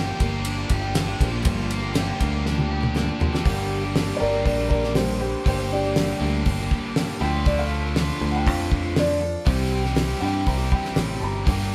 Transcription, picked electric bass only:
0, 0, Header, 1, 2, 480
1, 0, Start_track
1, 0, Tempo, 501253
1, 1379, Time_signature, 4, 2, 24, 8
1, 11245, End_track
2, 0, Start_track
2, 0, Title_t, "Picked electric bass"
2, 0, Program_c, 0, 34
2, 0, Note_on_c, 0, 31, 94
2, 109, Note_off_c, 0, 31, 0
2, 193, Note_on_c, 0, 31, 89
2, 611, Note_off_c, 0, 31, 0
2, 670, Note_on_c, 0, 31, 87
2, 1089, Note_off_c, 0, 31, 0
2, 1151, Note_on_c, 0, 34, 98
2, 1358, Note_off_c, 0, 34, 0
2, 1393, Note_on_c, 0, 31, 106
2, 2023, Note_off_c, 0, 31, 0
2, 2117, Note_on_c, 0, 38, 86
2, 2958, Note_off_c, 0, 38, 0
2, 3304, Note_on_c, 0, 31, 91
2, 3940, Note_off_c, 0, 31, 0
2, 4036, Note_on_c, 0, 31, 85
2, 4270, Note_off_c, 0, 31, 0
2, 4270, Note_on_c, 0, 34, 81
2, 5116, Note_off_c, 0, 34, 0
2, 5234, Note_on_c, 0, 31, 101
2, 5867, Note_off_c, 0, 31, 0
2, 5942, Note_on_c, 0, 38, 94
2, 6155, Note_off_c, 0, 38, 0
2, 6186, Note_on_c, 0, 31, 86
2, 6398, Note_off_c, 0, 31, 0
2, 6904, Note_on_c, 0, 38, 99
2, 7754, Note_off_c, 0, 38, 0
2, 7866, Note_on_c, 0, 38, 95
2, 8111, Note_off_c, 0, 38, 0
2, 8111, Note_on_c, 0, 41, 92
2, 8958, Note_off_c, 0, 41, 0
2, 9065, Note_on_c, 0, 36, 106
2, 9702, Note_off_c, 0, 36, 0
2, 9782, Note_on_c, 0, 43, 89
2, 9996, Note_off_c, 0, 43, 0
2, 10027, Note_on_c, 0, 36, 85
2, 10239, Note_off_c, 0, 36, 0
2, 10503, Note_on_c, 0, 33, 85
2, 10720, Note_off_c, 0, 33, 0
2, 10740, Note_on_c, 0, 31, 85
2, 10958, Note_off_c, 0, 31, 0
2, 10986, Note_on_c, 0, 31, 94
2, 11245, Note_off_c, 0, 31, 0
2, 11245, End_track
0, 0, End_of_file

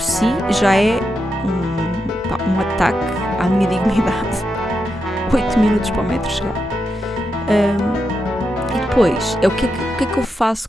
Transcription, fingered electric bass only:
0, 0, Header, 1, 2, 480
1, 0, Start_track
1, 0, Key_signature, 1, "minor"
1, 0, Tempo, 307850
1, 129, Time_signature, 4, 2, 24, 8
1, 15985, End_track
2, 0, Start_track
2, 0, Title_t, "Fingered electric bass"
2, 0, Program_c, 0, 33
2, 125, Note_on_c, 0, 28, 107
2, 798, Note_off_c, 0, 28, 0
2, 852, Note_on_c, 0, 35, 104
2, 1522, Note_off_c, 0, 35, 0
2, 1567, Note_on_c, 0, 36, 98
2, 2683, Note_off_c, 0, 36, 0
2, 2767, Note_on_c, 0, 33, 102
2, 3216, Note_off_c, 0, 33, 0
2, 3256, Note_on_c, 0, 30, 71
2, 3477, Note_off_c, 0, 30, 0
2, 3492, Note_on_c, 0, 28, 95
2, 4605, Note_off_c, 0, 28, 0
2, 4688, Note_on_c, 0, 35, 99
2, 5360, Note_off_c, 0, 35, 0
2, 5401, Note_on_c, 0, 36, 89
2, 6520, Note_off_c, 0, 36, 0
2, 6597, Note_on_c, 0, 33, 94
2, 7050, Note_off_c, 0, 33, 0
2, 7087, Note_on_c, 0, 30, 72
2, 7312, Note_off_c, 0, 30, 0
2, 7332, Note_on_c, 0, 28, 87
2, 8445, Note_off_c, 0, 28, 0
2, 8523, Note_on_c, 0, 35, 91
2, 9196, Note_off_c, 0, 35, 0
2, 9242, Note_on_c, 0, 36, 89
2, 10360, Note_off_c, 0, 36, 0
2, 10465, Note_on_c, 0, 33, 102
2, 11128, Note_off_c, 0, 33, 0
2, 11179, Note_on_c, 0, 28, 96
2, 12288, Note_off_c, 0, 28, 0
2, 12377, Note_on_c, 0, 35, 98
2, 13043, Note_off_c, 0, 35, 0
2, 13093, Note_on_c, 0, 36, 92
2, 14204, Note_off_c, 0, 36, 0
2, 14290, Note_on_c, 0, 33, 88
2, 14959, Note_off_c, 0, 33, 0
2, 14995, Note_on_c, 0, 28, 88
2, 15985, Note_off_c, 0, 28, 0
2, 15985, End_track
0, 0, End_of_file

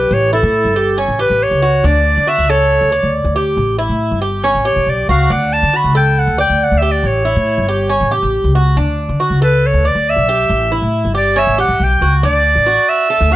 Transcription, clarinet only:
0, 0, Header, 1, 2, 480
1, 0, Start_track
1, 0, Key_signature, 2, "major"
1, 0, Tempo, 433213
1, 123, Time_signature, 4, 2, 24, 8
1, 14801, End_track
2, 0, Start_track
2, 0, Title_t, "Clarinet"
2, 0, Program_c, 0, 71
2, 0, Note_on_c, 0, 71, 75
2, 149, Note_on_c, 0, 73, 85
2, 166, Note_off_c, 0, 71, 0
2, 363, Note_off_c, 0, 73, 0
2, 370, Note_on_c, 0, 69, 89
2, 1040, Note_off_c, 0, 69, 0
2, 1329, Note_on_c, 0, 71, 89
2, 1585, Note_on_c, 0, 73, 83
2, 1602, Note_off_c, 0, 71, 0
2, 2063, Note_on_c, 0, 74, 82
2, 2079, Note_off_c, 0, 73, 0
2, 2535, Note_on_c, 0, 76, 96
2, 2552, Note_off_c, 0, 74, 0
2, 2772, Note_on_c, 0, 73, 96
2, 2788, Note_off_c, 0, 76, 0
2, 3484, Note_off_c, 0, 73, 0
2, 5165, Note_on_c, 0, 73, 87
2, 5423, Note_on_c, 0, 74, 77
2, 5439, Note_off_c, 0, 73, 0
2, 5643, Note_off_c, 0, 74, 0
2, 5649, Note_on_c, 0, 77, 82
2, 5897, Note_on_c, 0, 78, 80
2, 5914, Note_off_c, 0, 77, 0
2, 6125, Note_on_c, 0, 81, 94
2, 6142, Note_off_c, 0, 78, 0
2, 6385, Note_on_c, 0, 83, 104
2, 6401, Note_off_c, 0, 81, 0
2, 6607, Note_off_c, 0, 83, 0
2, 6613, Note_on_c, 0, 79, 91
2, 6856, Note_on_c, 0, 78, 82
2, 6873, Note_off_c, 0, 79, 0
2, 7085, Note_off_c, 0, 78, 0
2, 7092, Note_on_c, 0, 79, 106
2, 7351, Note_on_c, 0, 78, 89
2, 7368, Note_off_c, 0, 79, 0
2, 7510, Note_on_c, 0, 76, 85
2, 7526, Note_off_c, 0, 78, 0
2, 7661, Note_on_c, 0, 74, 77
2, 7678, Note_off_c, 0, 76, 0
2, 7825, Note_on_c, 0, 73, 80
2, 7841, Note_off_c, 0, 74, 0
2, 8770, Note_off_c, 0, 73, 0
2, 10448, Note_on_c, 0, 71, 93
2, 10705, Note_on_c, 0, 73, 80
2, 10722, Note_off_c, 0, 71, 0
2, 10939, Note_on_c, 0, 74, 86
2, 10956, Note_off_c, 0, 73, 0
2, 11189, Note_on_c, 0, 76, 101
2, 11206, Note_off_c, 0, 74, 0
2, 11894, Note_off_c, 0, 76, 0
2, 12369, Note_on_c, 0, 74, 87
2, 12616, Note_on_c, 0, 76, 84
2, 12633, Note_off_c, 0, 74, 0
2, 12845, Note_off_c, 0, 76, 0
2, 12852, Note_on_c, 0, 78, 88
2, 13112, Note_on_c, 0, 79, 81
2, 13129, Note_off_c, 0, 78, 0
2, 13456, Note_off_c, 0, 79, 0
2, 13568, Note_on_c, 0, 74, 100
2, 14284, Note_on_c, 0, 76, 99
2, 14301, Note_off_c, 0, 74, 0
2, 14793, Note_off_c, 0, 76, 0
2, 14801, End_track
0, 0, End_of_file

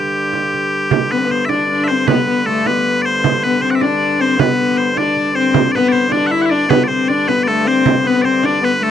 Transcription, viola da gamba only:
0, 0, Header, 1, 2, 480
1, 0, Start_track
1, 0, Key_signature, 1, "major"
1, 0, Tempo, 386100
1, 1133, Time_signature, 6, 3, 24, 8
1, 11064, End_track
2, 0, Start_track
2, 0, Title_t, "Viola da gamba"
2, 0, Program_c, 0, 42
2, 1384, Note_on_c, 0, 59, 79
2, 1455, Note_on_c, 0, 60, 67
2, 1473, Note_off_c, 0, 59, 0
2, 1549, Note_on_c, 0, 59, 77
2, 1567, Note_off_c, 0, 60, 0
2, 1858, Note_off_c, 0, 59, 0
2, 1865, Note_on_c, 0, 62, 68
2, 2084, Note_off_c, 0, 62, 0
2, 2110, Note_on_c, 0, 62, 72
2, 2357, Note_on_c, 0, 60, 72
2, 2375, Note_off_c, 0, 62, 0
2, 2587, Note_off_c, 0, 60, 0
2, 2593, Note_on_c, 0, 59, 76
2, 2809, Note_off_c, 0, 59, 0
2, 2832, Note_on_c, 0, 59, 74
2, 3049, Note_off_c, 0, 59, 0
2, 3084, Note_on_c, 0, 57, 74
2, 3315, Note_on_c, 0, 59, 65
2, 3334, Note_off_c, 0, 57, 0
2, 4028, Note_off_c, 0, 59, 0
2, 4272, Note_on_c, 0, 59, 82
2, 4490, Note_off_c, 0, 59, 0
2, 4514, Note_on_c, 0, 60, 87
2, 4758, Note_on_c, 0, 62, 77
2, 4777, Note_off_c, 0, 60, 0
2, 5220, Note_on_c, 0, 60, 86
2, 5238, Note_off_c, 0, 62, 0
2, 5460, Note_off_c, 0, 60, 0
2, 5472, Note_on_c, 0, 59, 86
2, 6136, Note_off_c, 0, 59, 0
2, 6190, Note_on_c, 0, 62, 75
2, 6631, Note_off_c, 0, 62, 0
2, 6670, Note_on_c, 0, 60, 89
2, 6888, Note_off_c, 0, 60, 0
2, 7148, Note_on_c, 0, 59, 88
2, 7589, Note_off_c, 0, 59, 0
2, 7608, Note_on_c, 0, 62, 77
2, 7851, Note_on_c, 0, 64, 90
2, 7869, Note_off_c, 0, 62, 0
2, 8091, Note_on_c, 0, 62, 89
2, 8109, Note_off_c, 0, 64, 0
2, 8324, Note_off_c, 0, 62, 0
2, 8331, Note_on_c, 0, 59, 84
2, 8556, Note_off_c, 0, 59, 0
2, 8573, Note_on_c, 0, 60, 79
2, 8821, Note_on_c, 0, 62, 86
2, 8840, Note_off_c, 0, 60, 0
2, 9049, Note_on_c, 0, 59, 78
2, 9068, Note_off_c, 0, 62, 0
2, 9287, Note_on_c, 0, 57, 85
2, 9305, Note_off_c, 0, 59, 0
2, 9521, Note_on_c, 0, 60, 95
2, 9540, Note_off_c, 0, 57, 0
2, 9766, Note_off_c, 0, 60, 0
2, 10003, Note_on_c, 0, 59, 90
2, 10242, Note_on_c, 0, 60, 87
2, 10261, Note_off_c, 0, 59, 0
2, 10484, Note_on_c, 0, 62, 82
2, 10503, Note_off_c, 0, 60, 0
2, 10718, Note_off_c, 0, 62, 0
2, 10725, Note_on_c, 0, 59, 74
2, 10833, Note_off_c, 0, 59, 0
2, 10962, Note_on_c, 0, 57, 81
2, 11064, Note_off_c, 0, 57, 0
2, 11064, End_track
0, 0, End_of_file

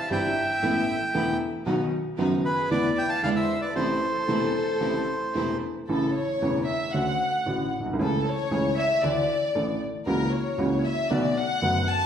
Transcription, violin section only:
0, 0, Header, 1, 2, 480
1, 0, Start_track
1, 0, Key_signature, 0, "minor"
1, 0, Tempo, 525855
1, 1521, Time_signature, 4, 2, 24, 8
1, 5375, Key_signature, 3, "major"
1, 7292, Tempo, 517241
1, 11064, End_track
2, 0, Start_track
2, 0, Title_t, "Violin section"
2, 0, Program_c, 0, 48
2, 103, Note_on_c, 0, 76, 67
2, 1253, Note_off_c, 0, 76, 0
2, 2238, Note_on_c, 0, 68, 60
2, 2461, Note_off_c, 0, 68, 0
2, 2473, Note_on_c, 0, 71, 66
2, 2698, Note_off_c, 0, 71, 0
2, 2713, Note_on_c, 0, 76, 68
2, 2826, Note_off_c, 0, 76, 0
2, 2834, Note_on_c, 0, 77, 68
2, 2946, Note_off_c, 0, 77, 0
2, 2949, Note_on_c, 0, 74, 63
2, 3004, Note_off_c, 0, 74, 0
2, 3065, Note_on_c, 0, 72, 71
2, 3292, Note_off_c, 0, 72, 0
2, 3297, Note_on_c, 0, 71, 60
2, 3410, Note_on_c, 0, 69, 73
2, 3417, Note_off_c, 0, 71, 0
2, 5082, Note_off_c, 0, 69, 0
2, 5368, Note_on_c, 0, 69, 76
2, 5595, Note_off_c, 0, 69, 0
2, 5611, Note_on_c, 0, 73, 80
2, 6059, Note_off_c, 0, 73, 0
2, 6092, Note_on_c, 0, 76, 72
2, 6320, Note_on_c, 0, 78, 79
2, 6333, Note_off_c, 0, 76, 0
2, 7046, Note_off_c, 0, 78, 0
2, 7301, Note_on_c, 0, 69, 77
2, 7522, Note_off_c, 0, 69, 0
2, 7546, Note_on_c, 0, 73, 88
2, 8013, Note_on_c, 0, 76, 94
2, 8023, Note_off_c, 0, 73, 0
2, 8247, Note_on_c, 0, 74, 86
2, 8256, Note_off_c, 0, 76, 0
2, 8974, Note_off_c, 0, 74, 0
2, 9213, Note_on_c, 0, 70, 81
2, 9438, Note_off_c, 0, 70, 0
2, 9453, Note_on_c, 0, 73, 75
2, 9936, Note_off_c, 0, 73, 0
2, 9943, Note_on_c, 0, 76, 84
2, 10180, Note_off_c, 0, 76, 0
2, 10185, Note_on_c, 0, 74, 80
2, 10420, Note_off_c, 0, 74, 0
2, 10425, Note_on_c, 0, 78, 93
2, 10893, Note_on_c, 0, 81, 90
2, 10898, Note_off_c, 0, 78, 0
2, 11064, Note_off_c, 0, 81, 0
2, 11064, End_track
0, 0, End_of_file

